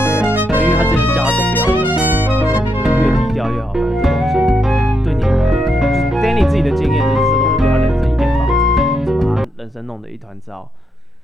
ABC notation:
X:1
M:4/4
L:1/8
Q:1/4=203
K:Bbm
V:1 name="Flute"
z8 | z8 | z8 | z2 f2 g3 a- |
a z3 e2 f2- | f a2 z3 b2 | c'3 e2 z2 =a | b c'3 z4 |]
V:2 name="Trumpet section"
[Aa] f [ee'] [cc']3 [ee']2 | [Bb]2 (3[Bb] [dd'] [ee'] f [Gg]2 [ee'] | (3[cc'] [cc'] [Bb] [cc']4 z2 | z8 |
z8 | z8 | z8 | z8 |]
V:3 name="Grand piano"
[E,Ee] [A,Aa]2 [E,Ee]2 [=A,=A=a]2 [Ddd']- | [Ddd'] [F,Ff] [B,Bb] [G,Gg]2 [E,Ee]2 [Ccc'] | [E,Ee] [A,Aa]2 [E,Ee]2 [=A,=A=a]2 [Ddd'] | z [F,FB]2 [D,Dd]2 [G,GB]2 [C,Cc] |
[C,Cc]2 [E,EA] [C,Cc]2 [E,EF]2 [D,Dd]- | [D,Dd] [F,FB]2 [D,Dd]2 [G,GB]2 [C,Cc] | [C,Cc]2 [E,EA] [C,Cc]2 [E,EF]2 [D,Dd]- | [D,Dd] [F,FB]2 [D,Dd]2 [G,GB]2 [C,Cc] |]
V:4 name="Upright bass" clef=bass
A,,,3 F,,,3 B,,,2- | B,,,3 E,,3 A,,,2- | A,,,3 F,,,2 =A,,, B,,,2- | B,,,3 E,,3 A,,,2- |
A,,,3 F,,,2 =A,,, B,,,2- | B,,,3 E,,3 A,,,2- | A,,,3 F,,,3 B,,,2- | B,,,3 E,,3 A,,,2 |]